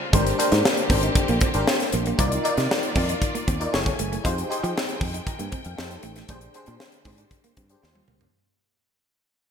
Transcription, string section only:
Already playing: C#3 G3 C4 F4
0.13 D3 A#3 C4 G4
2.19 D#3 A#3 F4 D5
3.73 E3 A3 G#5
4.25 D#3 G#3 G5
5.78 A3
6.30 D3 G#3 C5
7.84 C#3 G3 F4

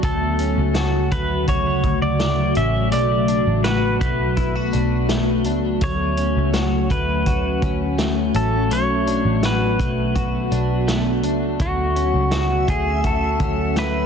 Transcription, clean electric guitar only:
Already playing: D4 F#4
0.03 A3
0.39 C#4
0.75 F#4
1.11 A3
1.48 F#4
2.20 A3
2.56 C#4
2.92 A3
3.28 D4
3.65 F#4
4.01 A3
4.37 E4
4.55 F#4
4.73 D4
5.10 A3
5.45 D4
5.82 A3
6.17 C#4
6.54 F#4
6.90 A3
7.27 F#4
7.62 C#4
7.98 A3
8.34 C#4
8.71 A3
9.07 D4
9.44 F#4
9.80 A3
10.15 F#4
10.52 D4
10.88 A3
11.24 D4
11.60 A3
11.96 C#4
12.32 F#4
12.68 A3
13.04 F#4
13.40 C#4
13.76 A3

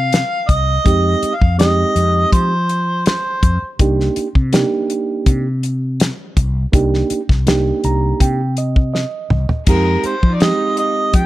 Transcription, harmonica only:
Already playing: F5
0.49 D#5
1.34 F5
1.59 D#5
2.33 C5
3.06 C5
9.69 A#4
10.06 C5
10.34 D5
10.42 D#5
10.78 D#5
11.15 G5

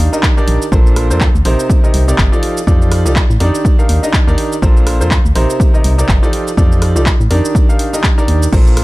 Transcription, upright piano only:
0.13 D#3 D4 D#4 G4 A#4 D#5
0.37 D#3 D4 D#4 G4 A#4 D5
0.72 A#2 D4 F4 A4 A#4 C5
1.10 A#2 D4 F4 A4 A#4 C5
1.45 C3 C4 D#4 G4 A#4 C5
1.84 C3 C4 D#4 G4 A#4 D#5
2.08 C3 C4 D#4 G4 A#4 D5
2.32 F3 D#4 F4 G4 A4 D5
2.67 F3 D#4 F4 G4 A4 D5
3.06 F3 D#4 F4 G4 A4 D5
3.40 D#3 D4 D#4 G4 A#4 D5
3.79 D#3 D4 D#4 G4 A#4 F5
4.03 D#3 D4 D#4 G4 A#4 D#5
4.27 D#3 D4 D#4 G4 A#4 D5
4.62 A#2 D4 F4 A4 A#4 C5
5.01 A#2 D4 F4 A4 A#4 C5
5.36 C3 C4 D#4 G4 A#4 C5
5.74 C3 C4 D#4 G4 A#4 D#5
5.98 C3 C4 D#4 G4 A#4 D5
6.23 F3 D#4 F4 G4 A4 D5
6.57 F3 D#4 F4 G4 A4 D5
6.96 F3 D#4 F4 G4 A4 D5
7.31 D#3 D4 D#4 G4 A#4 D5
7.69 D#3 D4 D#4 G4 A#4 F5
7.93 D#3 D4 D#4 G4 A#4 D#5
8.18 D#3 D4 D#4 G4 A#4 D5
8.53 A#2 D4 F4 A4 A#4 C5

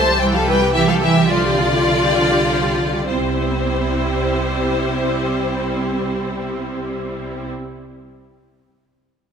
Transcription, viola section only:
0.07 G3 G4
0.20 E3 E4
0.33 G3 G4
0.47 E3 E4
0.60 G3 G4
0.74 E3 E4
0.88 G3 G4
1.02 E3 E4
1.16 G3 G4
1.29 F3 F4
1.44 G3 G4
1.58 F3 F4
1.72 G3 G4
1.86 F3 F4
2.01 G3 G4
2.16 F3 F4
2.31 G3 G4
2.45 F3 F4
2.62 G3 G4
2.77 F3 F4
2.92 G3 G4
3.07 G3 E4

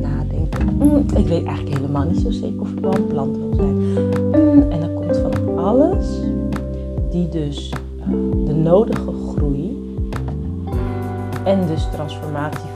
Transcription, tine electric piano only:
Already playing: A3 C4 E4
0.59 G3 A3 D#4
2.09 G3 B3 D4
2.84 A3 A4
3.59 G3 G4
3.97 G3 B3 D4 B4
4.34 D4 D5
5.10 G#3 C4 D4 C5
6.23 G#3 C4 D4
8.06 G3 C4
8.11 E4 A4

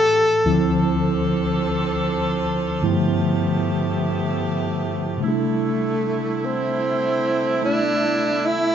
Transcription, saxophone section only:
Already playing: G3 A#3 C#4 G4
0.47 F3 C4 D4 A4
2.85 A3 B3 E4 G4
5.22 D3 A3 E4

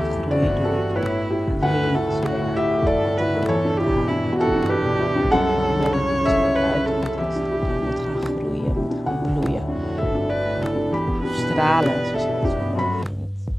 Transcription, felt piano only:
Already playing: E2 E5
0.01 A3
0.31 C4 D5
0.63 G4 A4
0.96 A2 B4 C#5
1.31 E4 G4
1.63 D2 F#5
1.78 A3
1.94 E4 F#4
2.10 A2
2.25 A3
2.41 A2
2.56 E4 F#4 E5
2.73 A3
2.87 D5
3.03 A2
3.19 E4 F#4
3.34 A3
3.49 E2 C#5
3.65 D4
3.80 E4 G4
3.95 B2
4.10 D4
4.25 B2
4.39 E4 G4 A4
4.56 D4
4.69 B4
4.85 B2
5.00 E4 G4
5.16 D4
5.32 F#2 F#5
5.49 C#4
5.63 C#4 A4
5.79 C#3
5.95 C#4
6.10 C#3
6.25 C#4 A4 E5
6.41 C#4
6.55 C#5
6.71 C#3
6.88 C#4 A4
7.04 C#4
7.18 E2 E5
7.36 D4
7.52 E4 G4
7.68 B2
7.83 D4
7.99 B2
8.14 E4 G4
8.29 D4
8.59 B2
8.76 E4 G4
8.91 D4
9.06 D2 F#5
9.22 D4
9.37 E4 A4
9.53 A2
9.68 D4
9.83 A2
9.98 E4 A4 E5
10.15 D4
10.29 D5
10.45 A2
10.61 E4 A4
10.75 D4
10.91 E2 B5
11.07 B3
11.23 D4 G4
11.38 B2
11.52 B3
11.67 B2
11.82 D4 G4 D5
11.96 B3
12.15 E5
12.29 B2
12.45 D4 G4
12.60 B3
12.75 F#2 B5
12.92 A3

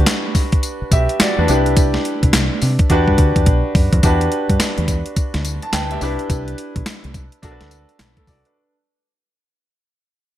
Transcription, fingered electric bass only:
0.82 muted fingered electric bass stroke
0.92 B1
1.21 muted fingered electric bass stroke
1.38 E2
1.49 C2
2.23 C2
2.34 C2
2.62 C3
2.90 E2
3.08 G2
3.19 D2
3.36 E2
3.47 B1
3.75 F#2
3.93 F2
4.04 E2
4.50 G2
4.61 muted fingered electric bass stroke
4.78 E2
5.17 muted fingered electric bass stroke
5.35 D2
5.73 D2
6.02 C2
6.30 C2
6.76 B1
7.05 C2
7.43 B1
7.61 D2
8.00 B1
8.28 C2

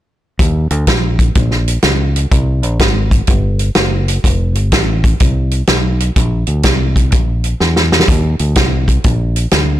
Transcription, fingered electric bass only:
0.40 D#2
0.71 D2
0.87 A#1
1.36 A#1
1.84 C#2
2.32 C2
2.63 A#1
2.80 G#1
3.28 G1
3.76 F#1
4.24 F1
4.56 G1
4.72 A1
5.21 C2
5.69 B1
6.16 A#1
6.48 D2
6.64 C2
7.13 A#1
7.61 E2
8.08 D#2
8.40 D2
8.56 C2
9.05 A#1
9.53 D2

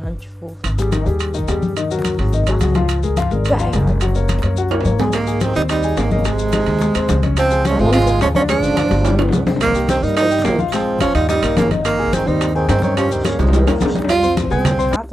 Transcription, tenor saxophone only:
5.14 A#3
5.42 C4
5.56 D#4
5.71 D#4
5.98 A#3
6.12 A#3
6.26 G#3
7.39 C4
7.67 C#4
7.80 F4
7.94 F4
8.23 C#4
8.36 C#4
8.50 D4
9.62 A#3
9.90 C4
10.03 D#4
10.17 D#4
10.45 A#3
10.73 C4
11.01 C#4
11.15 D#4
11.30 D#4
11.58 A#3
11.86 A#3
12.14 C4
12.27 D#4
12.56 C4
12.70 C4
12.84 C4
12.98 C#4
13.12 C4
13.25 A#3
13.40 G#3
14.10 F4
14.51 C4

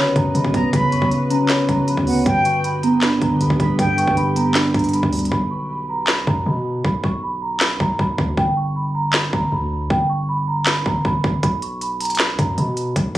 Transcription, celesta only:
Already playing: B5
0.16 A#5
0.35 B5
0.73 B5
0.92 C#6
1.11 B5
1.30 A#5
1.50 B5
1.69 A#5
1.88 B5
2.26 G5
2.45 C#6
2.64 B5
2.83 A#5
3.03 B5
3.22 A#5
3.41 B5
3.79 G5
3.98 C#6
4.17 B5
4.36 A#5
4.55 B5
4.75 A#5
4.94 B5
5.31 B5
5.51 C#6
5.70 B5
5.89 A#5
6.08 B5
6.27 A#5
6.46 B5
6.84 B5
7.04 C#6
7.23 B5
7.42 A#5
7.61 B5
7.80 A#5
7.99 B5
8.38 G5
8.57 C#6
8.76 B5
8.95 A#5
9.14 B5
9.33 A#5
9.52 B5
9.90 G5
10.09 C#6
10.29 B5
10.48 A#5
10.67 B5
10.86 A#5
11.05 B5
11.43 B5
11.62 C#6
11.81 B5
12.01 A#5
12.19 B5
12.39 A#5
12.58 B5

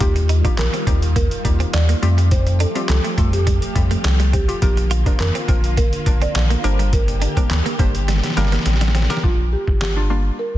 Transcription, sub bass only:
0.01 D#2
0.58 A#1
0.87 D#2
1.45 D#2
1.74 D#2
2.02 F2
2.89 C2
3.18 F2
3.76 F2
4.04 C2
4.62 A#1
5.20 F2
5.48 A#1
6.06 A#1
6.35 A#1
6.64 G1
7.51 D2
7.79 G1
8.37 G1
8.66 A1
9.24 A#1
9.68 G1
10.54 A#1

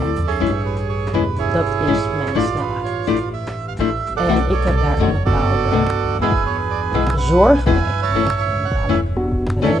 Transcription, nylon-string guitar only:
0.40 E3 G#3 C#4 E4
1.14 E3 G#3 C#4 E4
1.87 E3 G#3 C#4 E4
2.35 F3 A3 D4 E4
3.07 F3 A3 D4 E4
3.79 F3 A3 D4 E4
4.28 B2 D3 A3 B3 F#4
4.99 B2 D3 A3 B3 F#4
5.72 B2 D3 A3 B3 F#4
6.22 B2 E3 G#3 B3 E4
6.94 B2 E3 G#3 B3 E4
7.66 B2 E3 G#3 B3 E4
8.15 E3 A3 C#4 E4
8.89 E3 A3 C#4 E4
9.62 E3 A3 C#4 E4

